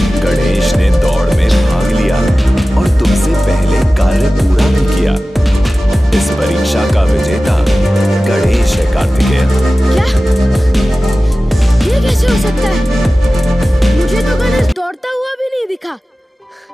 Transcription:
Already playing: detuned saw bass F1, supersaw synth F3 A#3 D4 A4 D5, digital synth lead D5, impact
0.17 closed hi-hat
0.27 kalimba C5, closed hi-hat
0.31 closed hi-hat
0.36 supersaw synth F3 A#3 D4 A4 D5, digital synth lead D5, closed hi-hat
0.55 closed hi-hat
0.65 kalimba D5
0.74 supersaw synth F3 A#3 D4 A4 D5, digital synth lead D5, kick, closed hi-hat
0.94 kalimba C5, closed hi-hat
1.04 closed hi-hat
1.08 closed hi-hat
1.13 closed hi-hat
1.32 detuned saw bass F1, kick, open hi-hat
1.51 detuned saw bass A#1, kalimba C5, snare, closed hi-hat
1.70 detuned saw bass F1, closed hi-hat
1.81 closed hi-hat
1.85 closed hi-hat
1.90 supersaw synth F3 A#3 D4 A4 D5, digital synth lead D5, closed hi-hat
2.09 closed hi-hat
2.28 detuned saw bass C2, supersaw synth G3 C4 D#4 A#4 D#5, digital synth lead D#5, kalimba D#5, kick, closed hi-hat
2.38 snare
2.47 closed hi-hat
2.57 kick, snare, closed hi-hat
2.62 closed hi-hat
2.67 closed hi-hat
2.86 detuned saw bass G1, kick, open hi-hat
3.05 snare, closed hi-hat
3.24 closed hi-hat
3.34 kalimba D5, closed hi-hat
3.39 closed hi-hat
3.43 supersaw synth G3 C4 D#4 A#4 D#5, digital synth lead D#5, closed hi-hat
3.63 closed hi-hat
3.73 kalimba D#5
3.82 supersaw synth G3 C4 D#4 A#4 D#5, digital synth lead D#5, kick, closed hi-hat
4.01 kalimba D5, closed hi-hat
4.11 closed hi-hat
4.16 closed hi-hat
4.20 closed hi-hat
4.39 detuned saw bass G1, kalimba A#4, kick, open hi-hat
4.58 detuned saw bass C2, kalimba A4, snare, closed hi-hat
4.78 detuned saw bass G1, closed hi-hat
4.88 closed hi-hat
4.93 closed hi-hat
4.97 closed hi-hat
5.16 closed hi-hat
5.35 detuned saw bass G1, supersaw synth G3 D4 F4 A#4 D5, kalimba D5, digital synth lead D5, kick, closed hi-hat, ride
5.46 snare
5.55 closed hi-hat
5.65 kick, snare, closed hi-hat
5.70 closed hi-hat
5.74 closed hi-hat
5.93 detuned saw bass D2, kick, open hi-hat
6.13 snare, closed hi-hat, ride
6.32 closed hi-hat
6.42 kalimba C5, closed hi-hat
6.46 closed hi-hat
6.51 supersaw synth G3 D4 F4 A#4 D5, digital synth lead D5, closed hi-hat
6.70 closed hi-hat
6.81 kalimba D5
6.89 supersaw synth G3 D4 F4 A#4 D5, digital synth lead D5, kick, closed hi-hat, ride
7.09 kalimba C5, closed hi-hat
7.19 closed hi-hat
7.23 closed hi-hat
7.28 closed hi-hat
7.47 detuned saw bass D2, kalimba A#4, kick, open hi-hat
7.66 detuned saw bass G1, kalimba C5, snare, closed hi-hat, ride
7.86 detuned saw bass G2, closed hi-hat
7.96 closed hi-hat
8.00 closed hi-hat
8.05 supersaw synth G3 D4 F4 A#4 D5, digital synth lead D5, closed hi-hat
8.24 closed hi-hat
8.43 detuned saw bass F1, supersaw synth G3 C4 F4 A4 D#5, kalimba C5, digital synth lead D#5, kick, closed hi-hat, ride
8.53 snare
8.62 closed hi-hat
8.73 kick, snare, closed hi-hat
8.77 closed hi-hat
8.82 closed hi-hat
9.01 detuned saw bass C2, kick, open hi-hat
9.20 snare, closed hi-hat, ride
9.39 closed hi-hat
9.50 kalimba A4, closed hi-hat
9.54 closed hi-hat
9.59 supersaw synth G3 C4 F4 A4 D#5, digital synth lead D#5, closed hi-hat
9.78 closed hi-hat
9.88 kalimba C5
9.97 supersaw synth G3 C4 F4 A4 D#5, digital synth lead D#5, kick, closed hi-hat, ride
10.07 snare
10.16 kalimba A4, kick, closed hi-hat
10.27 closed hi-hat
10.31 closed hi-hat
10.36 closed hi-hat
10.55 detuned saw bass C2, kalimba A4, kick, open hi-hat
10.74 detuned saw bass F1, kalimba G4, snare, closed hi-hat, ride
10.94 closed hi-hat
11.04 closed hi-hat
11.09 closed hi-hat
11.13 detuned saw bass A1, closed hi-hat
11.32 detuned saw bass D#1, closed hi-hat
11.51 detuned saw bass A#1, supersaw synth F3 A#3 D4 A4 D5, kalimba D5, digital synth lead D5, kick, closed hi-hat, ride, crash
11.62 snare
11.70 closed hi-hat
11.81 kick, snare, closed hi-hat
11.85 closed hi-hat
11.90 closed hi-hat
12.09 detuned saw bass F1, kick, open hi-hat
12.28 snare, closed hi-hat, ride
12.47 closed hi-hat
12.57 kalimba C5, closed hi-hat
12.62 closed hi-hat
12.66 supersaw synth F3 A#3 D4 A4 D5, digital synth lead D5, closed hi-hat
12.86 closed hi-hat
12.96 kalimba D5
13.05 supersaw synth F3 A#3 D4 A4 D5, digital synth lead D5, kick, closed hi-hat, ride
13.24 kalimba C5, closed hi-hat
13.34 closed hi-hat
13.39 closed hi-hat
13.43 closed hi-hat
13.63 detuned saw bass F1, kalimba A#4, kick, open hi-hat
13.82 detuned saw bass A#1, kalimba C5, snare, closed hi-hat, ride
14.01 detuned saw bass F1, closed hi-hat
14.11 closed hi-hat
14.16 closed hi-hat
14.20 supersaw synth F3 A#3 D4 A4 D5, digital synth lead D5, closed hi-hat
14.40 closed hi-hat
14.59 detuned saw bass C2, supersaw synth G3 C4 D#4 A#4 D#5, digital synth lead D#5, kalimba D#5, kick, closed hi-hat, ride
14.69 snare

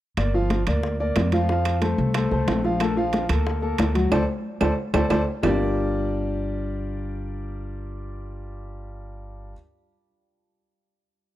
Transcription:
0.17 upright bass G1, grand piano A#3 A#4 D5, high bongo, high conga, high timbale, claves
0.34 grand piano F3 F4 F5, high conga
0.50 high bongo, high conga, high timbale
0.67 upright bass D2, grand piano A#3 A#4 D5, high conga, high timbale, claves
0.83 high bongo, high conga
1.00 grand piano A#3 A#4 D5, high conga
1.16 upright bass F2, high bongo, low bongo, high conga, high timbale, low timbale, claves
1.32 grand piano F3 F4 F5, high conga, high timbale
1.49 grand piano F3 F4 F5, high bongo, high conga
1.65 high bongo, high conga, high timbale, claves
1.82 grand piano A3 A4 C5, high bongo, high conga, high timbale
1.98 upright bass C2, high conga
2.14 grand piano A3 A4 C5, high bongo, high conga, high timbale, claves
2.31 upright bass C2, grand piano A3 A4 C5, high bongo, high conga
2.47 upright bass A#1, high bongo, low bongo, high conga, high timbale, low timbale
2.64 grand piano F3 F4 F5, high bongo, high conga
2.80 grand piano A3 A4 A#4, high bongo, high conga, high timbale, claves
2.97 grand piano F3 F4 F5, high conga
3.13 high bongo, high conga, high timbale
3.29 upright bass D2, grand piano A#3 A4 A#4, high conga, high timbale, claves
3.47 high bongo, high conga
3.62 grand piano A#3 A4 A#4, high conga
3.78 upright bass D2, high bongo, low bongo, high conga, high timbale, claves
3.95 grand piano F#3 F#4 F#5, high conga, high timbale
4.12 upright bass D2, grand piano A4 C5 D5, high bongo, high conga, high timbale, claves
4.61 upright bass D2, grand piano A4 C5 D5, high bongo, high conga, high timbale, claves
4.94 upright bass D2, grand piano A4 C5 D5, high bongo, high conga, high timbale, claves
5.10 upright bass D2, grand piano A4 C5 D5, high bongo, high conga, high timbale, claves
5.42 upright bass G1, grand piano G3 D4 F4 G4 A#4 D5, low bongo, low conga, low timbale, claves

